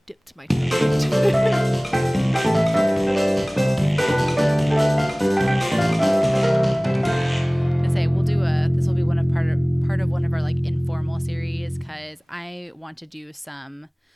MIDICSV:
0, 0, Header, 1, 5, 480
1, 0, Start_track
1, 0, Key_signature, -1, "major"
1, 0, Tempo, 409836
1, 587, Time_signature, 4, 2, 24, 8
1, 16136, End_track
2, 0, Start_track
2, 0, Title_t, "Steel pan"
2, 0, Program_c, 0, 114
2, 1310, Note_on_c, 0, 74, 73
2, 1530, Note_off_c, 0, 74, 0
2, 1567, Note_on_c, 0, 76, 86
2, 1778, Note_off_c, 0, 76, 0
2, 1784, Note_on_c, 0, 77, 78
2, 2264, Note_on_c, 0, 79, 96
2, 2276, Note_off_c, 0, 77, 0
2, 2743, Note_off_c, 0, 79, 0
2, 2757, Note_on_c, 0, 79, 81
2, 2861, Note_off_c, 0, 79, 0
2, 2983, Note_on_c, 0, 76, 86
2, 3090, Note_off_c, 0, 76, 0
2, 3211, Note_on_c, 0, 76, 88
2, 3695, Note_on_c, 0, 74, 64
2, 3708, Note_off_c, 0, 76, 0
2, 4142, Note_off_c, 0, 74, 0
2, 5118, Note_on_c, 0, 74, 83
2, 5580, Note_on_c, 0, 76, 81
2, 5622, Note_off_c, 0, 74, 0
2, 5832, Note_on_c, 0, 77, 91
2, 5845, Note_off_c, 0, 76, 0
2, 6287, Note_on_c, 0, 79, 93
2, 6339, Note_off_c, 0, 77, 0
2, 6401, Note_off_c, 0, 79, 0
2, 6415, Note_on_c, 0, 79, 99
2, 6775, Note_on_c, 0, 77, 88
2, 6805, Note_off_c, 0, 79, 0
2, 7016, Note_on_c, 0, 76, 74
2, 7044, Note_off_c, 0, 77, 0
2, 7097, Note_off_c, 0, 76, 0
2, 7112, Note_on_c, 0, 76, 52
2, 7175, Note_off_c, 0, 76, 0
2, 7189, Note_on_c, 0, 76, 60
2, 7266, Note_off_c, 0, 76, 0
2, 7280, Note_on_c, 0, 76, 46
2, 7370, Note_off_c, 0, 76, 0
2, 7384, Note_on_c, 0, 76, 51
2, 7447, Note_off_c, 0, 76, 0
2, 7461, Note_on_c, 0, 76, 47
2, 7527, Note_off_c, 0, 76, 0
2, 7541, Note_on_c, 0, 76, 50
2, 7629, Note_off_c, 0, 76, 0
2, 7643, Note_on_c, 0, 76, 45
2, 7708, Note_off_c, 0, 76, 0
2, 7722, Note_on_c, 0, 76, 55
2, 7806, Note_off_c, 0, 76, 0
2, 7820, Note_on_c, 0, 76, 53
2, 7919, Note_off_c, 0, 76, 0
2, 8237, Note_on_c, 0, 77, 76
2, 13807, Note_off_c, 0, 77, 0
2, 16136, End_track
3, 0, Start_track
3, 0, Title_t, "Ukulele"
3, 0, Program_c, 1, 24
3, 834, Note_on_c, 1, 65, 78
3, 834, Note_on_c, 1, 69, 67
3, 839, Note_on_c, 1, 72, 69
3, 904, Note_off_c, 1, 65, 0
3, 904, Note_off_c, 1, 72, 0
3, 905, Note_off_c, 1, 69, 0
3, 944, Note_on_c, 1, 69, 62
3, 948, Note_on_c, 1, 65, 61
3, 956, Note_on_c, 1, 72, 73
3, 1163, Note_off_c, 1, 65, 0
3, 1163, Note_off_c, 1, 72, 0
3, 1164, Note_off_c, 1, 69, 0
3, 1309, Note_on_c, 1, 69, 57
3, 1313, Note_on_c, 1, 65, 62
3, 1322, Note_on_c, 1, 72, 69
3, 1523, Note_off_c, 1, 65, 0
3, 1524, Note_off_c, 1, 69, 0
3, 1525, Note_off_c, 1, 72, 0
3, 1659, Note_on_c, 1, 69, 56
3, 1661, Note_on_c, 1, 65, 60
3, 1673, Note_on_c, 1, 72, 65
3, 1733, Note_off_c, 1, 65, 0
3, 1734, Note_off_c, 1, 69, 0
3, 1734, Note_off_c, 1, 72, 0
3, 1777, Note_on_c, 1, 65, 66
3, 1784, Note_on_c, 1, 72, 64
3, 1786, Note_on_c, 1, 69, 51
3, 2070, Note_off_c, 1, 65, 0
3, 2071, Note_off_c, 1, 69, 0
3, 2072, Note_off_c, 1, 72, 0
3, 2255, Note_on_c, 1, 69, 49
3, 2258, Note_on_c, 1, 65, 54
3, 2269, Note_on_c, 1, 72, 58
3, 2498, Note_off_c, 1, 65, 0
3, 2499, Note_off_c, 1, 69, 0
3, 2500, Note_off_c, 1, 72, 0
3, 2733, Note_on_c, 1, 64, 69
3, 2736, Note_on_c, 1, 67, 60
3, 2743, Note_on_c, 1, 72, 64
3, 2811, Note_off_c, 1, 64, 0
3, 2813, Note_off_c, 1, 72, 0
3, 2814, Note_off_c, 1, 67, 0
3, 2866, Note_on_c, 1, 69, 61
3, 2870, Note_on_c, 1, 64, 58
3, 2880, Note_on_c, 1, 67, 53
3, 3080, Note_off_c, 1, 64, 0
3, 3081, Note_off_c, 1, 67, 0
3, 3081, Note_off_c, 1, 69, 0
3, 3231, Note_on_c, 1, 64, 66
3, 3236, Note_on_c, 1, 72, 57
3, 3237, Note_on_c, 1, 67, 61
3, 3441, Note_off_c, 1, 72, 0
3, 3442, Note_off_c, 1, 64, 0
3, 3444, Note_off_c, 1, 67, 0
3, 3583, Note_on_c, 1, 64, 61
3, 3590, Note_on_c, 1, 67, 53
3, 3596, Note_on_c, 1, 72, 67
3, 3652, Note_off_c, 1, 64, 0
3, 3656, Note_off_c, 1, 67, 0
3, 3656, Note_off_c, 1, 72, 0
3, 3708, Note_on_c, 1, 72, 75
3, 3712, Note_on_c, 1, 64, 61
3, 3720, Note_on_c, 1, 67, 55
3, 3993, Note_off_c, 1, 64, 0
3, 3993, Note_off_c, 1, 72, 0
3, 3995, Note_off_c, 1, 67, 0
3, 4181, Note_on_c, 1, 72, 70
3, 4188, Note_on_c, 1, 64, 54
3, 4196, Note_on_c, 1, 67, 46
3, 4420, Note_off_c, 1, 72, 0
3, 4421, Note_off_c, 1, 64, 0
3, 4422, Note_off_c, 1, 67, 0
3, 4664, Note_on_c, 1, 71, 94
3, 4674, Note_on_c, 1, 62, 72
3, 4678, Note_on_c, 1, 67, 59
3, 4737, Note_off_c, 1, 71, 0
3, 4738, Note_off_c, 1, 62, 0
3, 4738, Note_off_c, 1, 67, 0
3, 4786, Note_on_c, 1, 71, 84
3, 4795, Note_on_c, 1, 62, 73
3, 4803, Note_on_c, 1, 67, 56
3, 5000, Note_off_c, 1, 71, 0
3, 5001, Note_off_c, 1, 62, 0
3, 5002, Note_off_c, 1, 67, 0
3, 5135, Note_on_c, 1, 71, 69
3, 5140, Note_on_c, 1, 62, 64
3, 5150, Note_on_c, 1, 67, 52
3, 5353, Note_off_c, 1, 62, 0
3, 5354, Note_off_c, 1, 67, 0
3, 5354, Note_off_c, 1, 71, 0
3, 5508, Note_on_c, 1, 67, 64
3, 5513, Note_on_c, 1, 62, 49
3, 5515, Note_on_c, 1, 69, 71
3, 5574, Note_off_c, 1, 62, 0
3, 5575, Note_off_c, 1, 67, 0
3, 5577, Note_off_c, 1, 69, 0
3, 5623, Note_on_c, 1, 71, 69
3, 5630, Note_on_c, 1, 62, 65
3, 5635, Note_on_c, 1, 67, 55
3, 5911, Note_off_c, 1, 62, 0
3, 5911, Note_off_c, 1, 67, 0
3, 5911, Note_off_c, 1, 71, 0
3, 6097, Note_on_c, 1, 71, 70
3, 6101, Note_on_c, 1, 62, 58
3, 6107, Note_on_c, 1, 67, 42
3, 6337, Note_off_c, 1, 62, 0
3, 6337, Note_off_c, 1, 67, 0
3, 6339, Note_off_c, 1, 71, 0
3, 6568, Note_on_c, 1, 67, 62
3, 6572, Note_on_c, 1, 65, 65
3, 6577, Note_on_c, 1, 72, 68
3, 6648, Note_off_c, 1, 65, 0
3, 6648, Note_off_c, 1, 67, 0
3, 6648, Note_off_c, 1, 72, 0
3, 6693, Note_on_c, 1, 74, 65
3, 6697, Note_on_c, 1, 65, 62
3, 6704, Note_on_c, 1, 67, 50
3, 6913, Note_off_c, 1, 65, 0
3, 6913, Note_off_c, 1, 67, 0
3, 6914, Note_off_c, 1, 74, 0
3, 7042, Note_on_c, 1, 67, 57
3, 7046, Note_on_c, 1, 65, 59
3, 7059, Note_on_c, 1, 72, 59
3, 7268, Note_off_c, 1, 65, 0
3, 7269, Note_off_c, 1, 67, 0
3, 7270, Note_off_c, 1, 72, 0
3, 7414, Note_on_c, 1, 67, 63
3, 7417, Note_on_c, 1, 64, 58
3, 7418, Note_on_c, 1, 72, 68
3, 7487, Note_off_c, 1, 64, 0
3, 7488, Note_off_c, 1, 67, 0
3, 7490, Note_off_c, 1, 72, 0
3, 7528, Note_on_c, 1, 70, 73
3, 7530, Note_on_c, 1, 64, 59
3, 7536, Note_on_c, 1, 67, 54
3, 7824, Note_off_c, 1, 64, 0
3, 7824, Note_off_c, 1, 67, 0
3, 7825, Note_off_c, 1, 70, 0
3, 8022, Note_on_c, 1, 72, 65
3, 8029, Note_on_c, 1, 64, 51
3, 8032, Note_on_c, 1, 67, 48
3, 8236, Note_off_c, 1, 64, 0
3, 8241, Note_on_c, 1, 65, 68
3, 8260, Note_off_c, 1, 72, 0
3, 8262, Note_off_c, 1, 67, 0
3, 8265, Note_on_c, 1, 69, 62
3, 8292, Note_on_c, 1, 72, 80
3, 13809, Note_off_c, 1, 65, 0
3, 13821, Note_off_c, 1, 69, 0
3, 13834, Note_off_c, 1, 72, 0
3, 16136, End_track
4, 0, Start_track
4, 0, Title_t, "Fingered electric bass"
4, 0, Program_c, 2, 33
4, 588, Note_on_c, 2, 29, 73
4, 773, Note_off_c, 2, 29, 0
4, 948, Note_on_c, 2, 38, 78
4, 1224, Note_off_c, 2, 38, 0
4, 1307, Note_on_c, 2, 36, 69
4, 2049, Note_off_c, 2, 36, 0
4, 2257, Note_on_c, 2, 29, 67
4, 2445, Note_off_c, 2, 29, 0
4, 2514, Note_on_c, 2, 36, 79
4, 2695, Note_off_c, 2, 36, 0
4, 2863, Note_on_c, 2, 33, 82
4, 3139, Note_off_c, 2, 33, 0
4, 3216, Note_on_c, 2, 43, 73
4, 3961, Note_off_c, 2, 43, 0
4, 4173, Note_on_c, 2, 36, 69
4, 4360, Note_off_c, 2, 36, 0
4, 4422, Note_on_c, 2, 31, 81
4, 4606, Note_off_c, 2, 31, 0
4, 4780, Note_on_c, 2, 29, 85
4, 5056, Note_off_c, 2, 29, 0
4, 5128, Note_on_c, 2, 38, 74
4, 5877, Note_off_c, 2, 38, 0
4, 6096, Note_on_c, 2, 43, 68
4, 6283, Note_off_c, 2, 43, 0
4, 6333, Note_on_c, 2, 36, 81
4, 6521, Note_off_c, 2, 36, 0
4, 6695, Note_on_c, 2, 33, 82
4, 6974, Note_off_c, 2, 33, 0
4, 7048, Note_on_c, 2, 43, 69
4, 7238, Note_off_c, 2, 43, 0
4, 7294, Note_on_c, 2, 36, 89
4, 7856, Note_off_c, 2, 36, 0
4, 8011, Note_on_c, 2, 36, 68
4, 8201, Note_off_c, 2, 36, 0
4, 8257, Note_on_c, 2, 29, 84
4, 13817, Note_off_c, 2, 29, 0
4, 16136, End_track
5, 0, Start_track
5, 0, Title_t, "Drums"
5, 588, Note_on_c, 9, 74, 59
5, 590, Note_on_c, 9, 42, 53
5, 591, Note_on_c, 9, 36, 91
5, 705, Note_off_c, 9, 74, 0
5, 707, Note_off_c, 9, 42, 0
5, 708, Note_off_c, 9, 36, 0
5, 832, Note_on_c, 9, 37, 82
5, 832, Note_on_c, 9, 42, 69
5, 949, Note_off_c, 9, 37, 0
5, 949, Note_off_c, 9, 42, 0
5, 960, Note_on_c, 9, 42, 52
5, 1059, Note_on_c, 9, 73, 59
5, 1075, Note_on_c, 9, 36, 70
5, 1078, Note_off_c, 9, 42, 0
5, 1082, Note_on_c, 9, 42, 58
5, 1177, Note_off_c, 9, 73, 0
5, 1192, Note_off_c, 9, 36, 0
5, 1199, Note_off_c, 9, 42, 0
5, 1200, Note_on_c, 9, 37, 80
5, 1300, Note_on_c, 9, 73, 59
5, 1314, Note_on_c, 9, 42, 72
5, 1317, Note_off_c, 9, 37, 0
5, 1417, Note_off_c, 9, 73, 0
5, 1431, Note_off_c, 9, 42, 0
5, 1442, Note_on_c, 9, 42, 56
5, 1538, Note_on_c, 9, 74, 65
5, 1555, Note_on_c, 9, 36, 86
5, 1559, Note_off_c, 9, 42, 0
5, 1560, Note_on_c, 9, 42, 55
5, 1655, Note_off_c, 9, 74, 0
5, 1672, Note_off_c, 9, 36, 0
5, 1677, Note_off_c, 9, 42, 0
5, 1779, Note_on_c, 9, 73, 63
5, 1802, Note_on_c, 9, 42, 71
5, 1896, Note_off_c, 9, 73, 0
5, 1919, Note_off_c, 9, 42, 0
5, 1927, Note_on_c, 9, 42, 60
5, 2017, Note_on_c, 9, 73, 62
5, 2034, Note_on_c, 9, 36, 74
5, 2040, Note_off_c, 9, 42, 0
5, 2040, Note_on_c, 9, 42, 57
5, 2135, Note_off_c, 9, 73, 0
5, 2151, Note_off_c, 9, 36, 0
5, 2157, Note_off_c, 9, 42, 0
5, 2164, Note_on_c, 9, 37, 73
5, 2274, Note_on_c, 9, 42, 76
5, 2281, Note_off_c, 9, 37, 0
5, 2391, Note_off_c, 9, 42, 0
5, 2401, Note_on_c, 9, 42, 54
5, 2501, Note_on_c, 9, 74, 57
5, 2515, Note_on_c, 9, 36, 99
5, 2518, Note_off_c, 9, 42, 0
5, 2523, Note_on_c, 9, 42, 54
5, 2618, Note_off_c, 9, 74, 0
5, 2632, Note_off_c, 9, 36, 0
5, 2640, Note_off_c, 9, 42, 0
5, 2761, Note_on_c, 9, 37, 75
5, 2761, Note_on_c, 9, 42, 71
5, 2878, Note_off_c, 9, 37, 0
5, 2878, Note_off_c, 9, 42, 0
5, 2883, Note_on_c, 9, 42, 55
5, 2982, Note_on_c, 9, 73, 58
5, 2992, Note_on_c, 9, 36, 80
5, 3000, Note_off_c, 9, 42, 0
5, 3000, Note_on_c, 9, 42, 52
5, 3099, Note_off_c, 9, 73, 0
5, 3109, Note_off_c, 9, 36, 0
5, 3117, Note_off_c, 9, 42, 0
5, 3122, Note_on_c, 9, 37, 81
5, 3236, Note_on_c, 9, 42, 68
5, 3239, Note_off_c, 9, 37, 0
5, 3353, Note_off_c, 9, 42, 0
5, 3362, Note_on_c, 9, 42, 50
5, 3465, Note_on_c, 9, 74, 62
5, 3472, Note_on_c, 9, 36, 89
5, 3480, Note_off_c, 9, 42, 0
5, 3481, Note_on_c, 9, 42, 53
5, 3582, Note_off_c, 9, 74, 0
5, 3589, Note_off_c, 9, 36, 0
5, 3598, Note_off_c, 9, 42, 0
5, 3701, Note_on_c, 9, 73, 68
5, 3716, Note_on_c, 9, 42, 69
5, 3818, Note_off_c, 9, 73, 0
5, 3833, Note_off_c, 9, 42, 0
5, 3833, Note_on_c, 9, 42, 55
5, 3936, Note_on_c, 9, 73, 63
5, 3946, Note_on_c, 9, 36, 77
5, 3949, Note_off_c, 9, 42, 0
5, 3949, Note_on_c, 9, 42, 54
5, 4053, Note_off_c, 9, 73, 0
5, 4063, Note_off_c, 9, 36, 0
5, 4066, Note_off_c, 9, 42, 0
5, 4071, Note_on_c, 9, 37, 71
5, 4188, Note_off_c, 9, 37, 0
5, 4190, Note_on_c, 9, 42, 69
5, 4307, Note_off_c, 9, 42, 0
5, 4311, Note_on_c, 9, 42, 51
5, 4416, Note_on_c, 9, 74, 58
5, 4422, Note_off_c, 9, 42, 0
5, 4422, Note_on_c, 9, 36, 103
5, 4422, Note_on_c, 9, 42, 51
5, 4533, Note_off_c, 9, 74, 0
5, 4539, Note_off_c, 9, 36, 0
5, 4539, Note_off_c, 9, 42, 0
5, 4665, Note_on_c, 9, 37, 75
5, 4665, Note_on_c, 9, 42, 80
5, 4782, Note_off_c, 9, 37, 0
5, 4782, Note_off_c, 9, 42, 0
5, 4782, Note_on_c, 9, 42, 55
5, 4897, Note_on_c, 9, 73, 68
5, 4900, Note_off_c, 9, 42, 0
5, 4900, Note_on_c, 9, 36, 77
5, 4901, Note_on_c, 9, 42, 59
5, 5014, Note_off_c, 9, 73, 0
5, 5017, Note_off_c, 9, 36, 0
5, 5017, Note_on_c, 9, 37, 81
5, 5018, Note_off_c, 9, 42, 0
5, 5132, Note_on_c, 9, 42, 69
5, 5134, Note_off_c, 9, 37, 0
5, 5139, Note_on_c, 9, 73, 66
5, 5249, Note_off_c, 9, 42, 0
5, 5256, Note_off_c, 9, 73, 0
5, 5256, Note_on_c, 9, 42, 54
5, 5368, Note_off_c, 9, 42, 0
5, 5368, Note_on_c, 9, 42, 55
5, 5374, Note_on_c, 9, 36, 93
5, 5379, Note_on_c, 9, 74, 64
5, 5485, Note_off_c, 9, 42, 0
5, 5491, Note_off_c, 9, 36, 0
5, 5497, Note_off_c, 9, 74, 0
5, 5606, Note_on_c, 9, 42, 80
5, 5619, Note_on_c, 9, 73, 64
5, 5723, Note_off_c, 9, 42, 0
5, 5731, Note_on_c, 9, 42, 62
5, 5736, Note_off_c, 9, 73, 0
5, 5844, Note_off_c, 9, 42, 0
5, 5844, Note_on_c, 9, 42, 60
5, 5852, Note_on_c, 9, 73, 65
5, 5853, Note_on_c, 9, 36, 76
5, 5962, Note_off_c, 9, 42, 0
5, 5967, Note_on_c, 9, 37, 71
5, 5969, Note_off_c, 9, 73, 0
5, 5970, Note_off_c, 9, 36, 0
5, 6081, Note_on_c, 9, 42, 77
5, 6084, Note_off_c, 9, 37, 0
5, 6198, Note_off_c, 9, 42, 0
5, 6209, Note_on_c, 9, 42, 58
5, 6323, Note_on_c, 9, 74, 60
5, 6327, Note_off_c, 9, 42, 0
5, 6328, Note_on_c, 9, 42, 56
5, 6332, Note_on_c, 9, 36, 97
5, 6440, Note_off_c, 9, 74, 0
5, 6445, Note_off_c, 9, 42, 0
5, 6449, Note_off_c, 9, 36, 0
5, 6568, Note_on_c, 9, 37, 78
5, 6568, Note_on_c, 9, 42, 76
5, 6685, Note_off_c, 9, 37, 0
5, 6685, Note_off_c, 9, 42, 0
5, 6696, Note_on_c, 9, 42, 57
5, 6804, Note_on_c, 9, 73, 66
5, 6807, Note_off_c, 9, 42, 0
5, 6807, Note_on_c, 9, 42, 57
5, 6814, Note_on_c, 9, 36, 76
5, 6921, Note_off_c, 9, 73, 0
5, 6924, Note_off_c, 9, 42, 0
5, 6932, Note_off_c, 9, 36, 0
5, 6940, Note_on_c, 9, 37, 77
5, 7045, Note_on_c, 9, 73, 64
5, 7057, Note_off_c, 9, 37, 0
5, 7057, Note_on_c, 9, 42, 66
5, 7162, Note_off_c, 9, 73, 0
5, 7174, Note_off_c, 9, 42, 0
5, 7178, Note_on_c, 9, 42, 52
5, 7283, Note_on_c, 9, 74, 66
5, 7291, Note_on_c, 9, 38, 48
5, 7295, Note_off_c, 9, 42, 0
5, 7298, Note_on_c, 9, 36, 90
5, 7400, Note_off_c, 9, 74, 0
5, 7408, Note_off_c, 9, 38, 0
5, 7415, Note_off_c, 9, 36, 0
5, 7426, Note_on_c, 9, 38, 51
5, 7534, Note_on_c, 9, 73, 68
5, 7539, Note_on_c, 9, 48, 63
5, 7543, Note_off_c, 9, 38, 0
5, 7651, Note_off_c, 9, 73, 0
5, 7656, Note_off_c, 9, 48, 0
5, 7667, Note_on_c, 9, 48, 60
5, 7770, Note_on_c, 9, 73, 70
5, 7774, Note_on_c, 9, 47, 72
5, 7779, Note_on_c, 9, 36, 77
5, 7784, Note_off_c, 9, 48, 0
5, 7887, Note_off_c, 9, 73, 0
5, 7891, Note_off_c, 9, 47, 0
5, 7896, Note_off_c, 9, 36, 0
5, 7900, Note_on_c, 9, 45, 66
5, 8016, Note_on_c, 9, 43, 76
5, 8017, Note_off_c, 9, 45, 0
5, 8133, Note_off_c, 9, 43, 0
5, 8139, Note_on_c, 9, 43, 71
5, 8256, Note_off_c, 9, 43, 0
5, 8257, Note_on_c, 9, 49, 73
5, 8260, Note_on_c, 9, 36, 86
5, 8260, Note_on_c, 9, 74, 70
5, 8374, Note_off_c, 9, 49, 0
5, 8377, Note_off_c, 9, 36, 0
5, 8377, Note_off_c, 9, 74, 0
5, 16136, End_track
0, 0, End_of_file